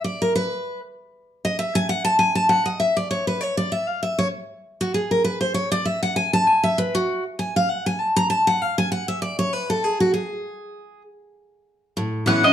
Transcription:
0.04 D5
0.22 A#4
0.36 B4
1.45 D#5
1.59 E5
1.75 G#5
1.89 F#5
2.05 A5
2.19 G#5
2.35 A5
2.49 F#5
2.66 D#5
2.80 E5
2.97 D5
3.11 C#5
3.27 B4
3.41 C#5
3.57 D5
3.72 E5
3.88 F5
4.03 E5
4.19 C#5
4.81 F#4
4.94 G#4
5.11 A#4
5.24 B4
5.41 C5
5.54 C#5
5.72 D5
5.85 E5
6.03 F#5
6.16 G#5
6.33 A5
6.47 G#5
6.64 E5
6.78 B4
6.95 F#4
7.39 G#5
7.56 F5
7.70 F#5
7.86 G#5
8.00 A5
8.16 A#5
8.30 A5
8.47 F#5
8.62 F5
8.78 G#5
8.92 F#5
9.08 E5
9.22 D5
9.39 C#5
9.53 B4
9.70 A4
9.84 G#4
10.00 F#4
10.14 G#4
11.97 A2
12.26 E3 B3 C#4 E4 F#5
12.43 C#4 E4 D#5

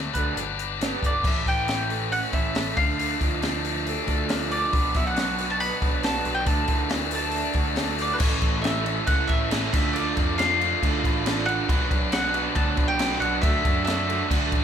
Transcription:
Already playing: F#3 A3 D4 C#5
0.14 D2 D3 F#3 A3 D4 B4, kick, closed hi-hat
0.18 A3
0.36 G1 B3 D4 G4, closed hi-hat
0.58 D4 G4, closed hi-hat
0.81 D3 G3 B3 D4 G4, snare, closed hi-hat
1.02 G1 D5, kick, closed hi-hat
1.23 A1 A2 E3 A3 C#4, kick, crash
1.28 E5
1.46 A1 E3 A3 C#4 G5, kick, open hi-hat
1.68 E3 A3 C#4, snare, open hi-hat
1.89 A3 C#4, open hi-hat
2.11 C#4 F#5, open hi-hat
2.33 A1 E4 E5, kick, open hi-hat
2.54 E3 A3 C#4, snare, open hi-hat
2.76 D2 D3 F3 A3 D4 F5, kick, open hi-hat
2.99 D3 F3 A3 D4, open hi-hat
3.19 D2 F3 A3 D4, kick, open hi-hat
3.42 D3 F3 A3 D4, snare, open hi-hat
3.63 F3 A3 D4, open hi-hat
3.87 A3, open hi-hat
4.07 D2 D4, kick, open hi-hat
4.28 F3 A3 D4, snare, open hi-hat
4.51 D3 A3 D4 D5, open hi-hat
4.73 B1 B2 F#3 B3 D4 F#4 B4 F#5, kick, open hi-hat
4.94 B1 F#3 B3 D4 E5, kick, open hi-hat
5.07 F#5
5.16 B2 F#3 B3 D4, snare, open hi-hat
5.38 F#3 B3 D4, open hi-hat
5.50 A5
5.60 B3 B5, open hi-hat
5.82 B1 D4, kick, open hi-hat
6.03 F#3 B3 D4 A5, snare, open hi-hat
6.25 B1 B2 B3 D4, open hi-hat
6.35 G5
6.46 D2 D3 F#3 A3 D4 A4 E5 A5, kick, open hi-hat
6.68 E3 A3 D4, kick, open hi-hat
6.90 E3 F#3 A3 D4, snare, open hi-hat
7.11 A3 D4, open hi-hat
7.15 A3 A5
7.31 D4, open hi-hat
7.53 D2 F#4, kick, open hi-hat
7.76 F#3 A3 D4, snare, open hi-hat
7.98 E3 A3 D4 D5, open hi-hat
8.13 B4
8.18 A1 A2 E3 A3 C#4 E4 A4 C#5 E5, kick, crash
8.23 C#4
8.42 A1, kick, crash
8.62 A2 E3 A3 C#4 E4 E5, snare, crash
8.84 A2 E3 A3 C#4 E4, crash
9.06 C#2 A2 E3 A3 C#4 E4 F#5, kick, crash
9.28 A1 E5, kick, crash
9.51 A2 E3 A3 C#4 E4, snare, crash
9.72 D2 D3 F3 A3 D4 F4 A4 E5 F5, kick, crash
9.93 D3 F3 A3 D4 F4 D5, crash
10.17 F2, kick, crash
10.36 D3 F3 A3 D4 F4 F5, snare, crash
10.60 D3 F3 A3 D4 F4, crash
10.82 D2 D3 F3 A3 D4 F4, kick, crash
11.03 A1, kick, crash
11.26 D3 F3 A3 D4 F4, snare, crash
11.46 D3 F3 A3 D4 F4 F#5, crash
11.68 B1 B2 F#3 B3 D4 F#4 B4 D5, kick, crash
11.91 B1, kick, crash
12.12 B2 F#3 B3 D4 F#4 F#5, snare, crash
12.34 B2 F#3 B3 D4 F#4, crash
12.55 D2 B2 F#3 B3 D4 F#4 A5, kick, crash
12.77 B1, kick, crash
12.88 G5
12.99 B2 F#3 B3 D4 F#4, snare, crash
13.12 snare
13.20 B1 B2 F#3 B3 D4 F#4 F#5, crash
13.41 D2 D3 F#3 A3 D4 F#4 A4 E5, kick, crash
13.65 F#2, kick, crash
13.85 D3 F#3 A3 D4 F#4 E5, snare, crash
14.06 D3 F#3 A3 D4, crash
14.10 D4 F#4
14.27 D2 D3 F#3 A3 D4 F#4, kick, crash
14.52 A1, kick, crash

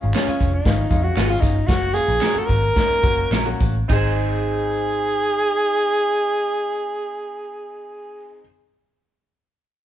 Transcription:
Already playing: G#3 C#4 F4
0.04 G#1
0.14 C#4 F4 G#4, snare, clap, closed hi-hat, tambourine
0.27 G#3 C#4 F4, muted picked electric bass stroke, closed hi-hat
0.41 F1, kick, closed hi-hat
0.54 D#4
0.65 G#1 G#3 C#4 F4, kick, snare, closed hi-hat, tambourine
0.90 F2 G#3 C#4 F4, kick, closed hi-hat, tambourine
1.03 F#4
1.16 G#1 C#4 F4 G#4, snare, clap, closed hi-hat, tambourine
1.29 G#3 C#4 F4
1.41 G1 D#4, kick, snare, closed hi-hat, tambourine
1.67 F#1 A#3 C#4 F#4, kick, snare, closed hi-hat, tambourine
1.94 A#3 C#4 F4 G#4, closed hi-hat, tambourine
2.08 A#1, closed hi-hat
2.21 C#4 F#4 A#4, snare, clap, closed hi-hat, tambourine
2.33 A#3 C#4 F#4, muted picked electric bass stroke
2.38 A4
2.46 G#1 A#4, kick, closed hi-hat, tambourine
2.76 A#3 C#4 D#4, kick, snare, closed hi-hat, tambourine
2.90 muted picked electric bass stroke
3.03 F#1 A#3 C#4 F#4, kick, closed hi-hat, tambourine
3.31 A#1 C#4 F#4 A#4, snare, clap, closed hi-hat, tambourine
3.45 A#3 C#4 F#4
3.60 A1, kick, closed hi-hat, tambourine
3.88 G#1 C4 D#4 G#4, kick, tambourine, crash
3.92 G#4 C5

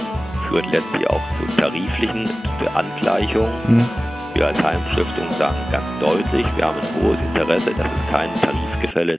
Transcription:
Already playing: A3 A4 D5
0.14 F#3 D4 F#4 A4 B4, kick, ride
0.33 D4 A4 D5 C#6, kick, ride
0.51 D4 A4 D5, ride
0.56 B5
0.72 A3 D4 A4 D5, snare, ride
0.91 D4 A4 D5 A5, muted overdriven electric guitar stroke, ride
1.10 D3 D4 A4 B4 A5, kick, ride
1.30 B2 B3 D4 A4 E5 B5, kick, ride
1.48 D4 A4 D5, snare, ride
1.67 D4 A4 D5, ride
1.85 B3 F#4 B4, kick, ride
1.89 B2 B3 G#5
2.07 B2 B3 F#4 D5 F#5, ride
2.25 B3 F#4 B4, snare, ride
2.43 D3 B3 F#4 B4 E5, kick, ride
2.48 D4
2.62 B3 F#4 B4, ride
2.67 E5
2.82 B3 F#4 B4, ride
2.87 F#5
3.01 F#3 B3 F#4 D5, snare, ride
3.05 G#5
3.20 E3 B3 E4 F#4 B4 F#5, kick, ride
3.38 B3 F#4 B4, kick, ride
3.42 B4
3.57 B3 F#4 A4, ride
3.77 F#3 B3 F#4 D5, snare, ride
3.96 D3 B3 D4 F#4 B4, kick, ride
4.15 B3 F#4 B4, ride
4.34 F#3 B3 F#4 B4, kick, ride
4.39 G#5
4.54 B3 F#4 D5, snare, ride
4.72 E3 B3 E4 F#4 B4 F#5, kick, ride
4.90 B2 F#3 B3 D#4 F#4, kick, crash
4.95 F#4 B4
5.13 D#4 F#4 G#4
5.30 D#4 F#4 B4 F#5, snare, crash
5.46 D#4 F#4 B4, kick
5.66 D#4 F#4 B4, kick, crash
5.71 D#5
5.85 D#4 F#4 G#4
6.04 D#4 F#4 B4 G#5, snare, crash
6.24 B3 D#4 F#4 B4 F#5, kick
6.29 B2 F#3
6.43 E2 B2 E3 G#3 E4 G#4 B4 E5, kick, crash
6.47 B3 E4
6.62 E4 G#4 B4
6.82 E4 G#4 C#5, snare, crash
7.01 E4 G#4 B4, kick
7.13 snare
7.19 E4 G#4 B4, kick, crash
7.38 E4 G#4 B4
7.43 B5
7.58 E4 G#4 B4, snare, crash
7.77 B2 E3 G#3 B3 E4 G#4 C#5 A5, kick
7.82 E2
7.93 A2 E4 A4 C#5, kick, crash
7.97 E3 A3 C#4 E4
8.13 E4 A4 C#5
8.32 E4 A4 C#5 A5, snare, crash
8.54 E4 A4 D#5, kick
8.65 snare
8.72 E4 A4 C#5 G#5, kick, crash

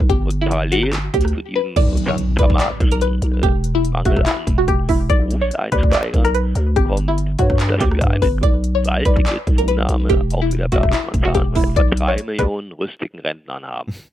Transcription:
0.10 G1 G4, kick, closed hi-hat
0.30 closed hi-hat
0.41 E4
0.51 closed hi-hat
0.72 F#4, closed hi-hat
0.83 cross-stick
0.93 clap, closed hi-hat
1.14 D2 G4, kick, closed hi-hat
1.21 closed hi-hat
1.25 cross-stick, closed hi-hat
1.56 B4
1.76 B1 D5, kick, closed hi-hat, crash, impact
1.97 closed hi-hat
2.08 C#5
2.18 closed hi-hat
2.39 B1 B4 D5, kick, closed hi-hat
2.50 kick
2.60 D5, clap, closed hi-hat
2.80 B1, kick, closed hi-hat
2.91 A#4, closed hi-hat
3.01 B4, closed hi-hat
3.22 B1, closed hi-hat
3.43 E1 G4, kick, closed hi-hat
3.64 closed hi-hat
3.75 E4
3.85 closed hi-hat
4.05 E1 F#4 E5, kick, closed hi-hat
4.16 kick, cross-stick
4.26 E4, clap, closed hi-hat
4.47 E1, kick, closed hi-hat
4.58 F#4
4.68 E1 G4, kick, closed hi-hat
4.89 E1 E4, kick, open hi-hat
5.10 B1 D5, kick, closed hi-hat
5.31 closed hi-hat
5.41 A#1 C#5
5.51 closed hi-hat
5.72 D2 B4 D5, kick, closed hi-hat
5.83 kick
5.93 D5, clap, closed hi-hat
6.14 B1, kick, closed hi-hat
6.25 A#4, closed hi-hat
6.34 B4, closed hi-hat
6.55 D2, closed hi-hat
6.76 G1 G4, kick, closed hi-hat
6.97 closed hi-hat
7.08 E4
7.18 closed hi-hat
7.39 G2 F#4 C#5, kick, closed hi-hat
7.50 kick, cross-stick
7.60 clap, closed hi-hat
7.80 D2 G4, kick, closed hi-hat
7.91 cross-stick
8.01 G2, kick, closed hi-hat
8.22 G1 B4, kick, open hi-hat
8.43 B1 D5, kick, closed hi-hat
8.64 closed hi-hat
8.75 C#5
8.85 closed hi-hat
9.05 B1 B4 D5, kick, closed hi-hat
9.17 kick
9.26 D5, clap, closed hi-hat
9.47 B1, kick, closed hi-hat
9.58 A#4, closed hi-hat
9.68 B4, closed hi-hat
9.89 B1, closed hi-hat
10.10 E1 G4, kick, closed hi-hat
10.30 closed hi-hat
10.41 E4
10.51 closed hi-hat
10.72 E1 F#4 E5, kick, closed hi-hat
10.83 kick, cross-stick
10.93 E4, clap, closed hi-hat
11.14 E1, kick, closed hi-hat
11.25 F#4
11.35 E1 G4, kick, closed hi-hat
11.55 E1 E4, kick, open hi-hat
11.76 B1 D5, kick, closed hi-hat
11.97 closed hi-hat
12.08 A#1 C#5
12.18 closed hi-hat
12.39 D2 B4 D5, kick, closed hi-hat

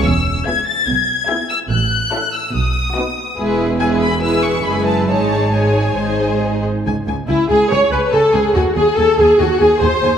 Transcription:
0.04 E1 E2 E6
0.46 B3 E4 G#4 E5 G#6
0.66 A6
0.87 B1 B2 G#6
1.29 B3 E4 G#4 E5
1.49 E6
1.70 A1 A2 F#6
2.13 C#4 E4 A4 E5
2.34 E6
2.54 B1 B2 D#6
2.96 B3 D#4 F#4 B4
3.37 E1 E2 G#3 E4 G#4 B4
3.79 G#3 E4 G#4 B4 G#5
4.00 B5
4.22 G#3 E4 G#4 B4 E6
4.43 C#6
4.64 F#1 F#2 G#3 E4 G#4 B4 B5
4.86 A5
5.08 G#1 G#2 G#3 D#4 G#4 C#5 A5
5.53 G#3 D#4 G#4 C#5 G#5
5.98 G#1 G#2 G#3 D#4 G#4 C5
6.86 C#2 G#5
7.07 C#2 G#5
7.28 C#2 E4 G#5
7.49 C#2 G#4 G#5
7.70 C#2 C#5 G#5
7.91 C#2 B4 G#5
8.12 C#2 A4 G#5
8.34 C#2 G#4 G#5
8.54 D#2 F#4 G#5
8.75 D#2 G#4 G#5
8.97 D#2 A4 G#5
9.18 D#2 G#4 G#5
9.39 D#2 F#4 G#5
9.60 D#2 G#4 G#5
9.81 D#2 C5 G#5
10.03 D#2 G#5

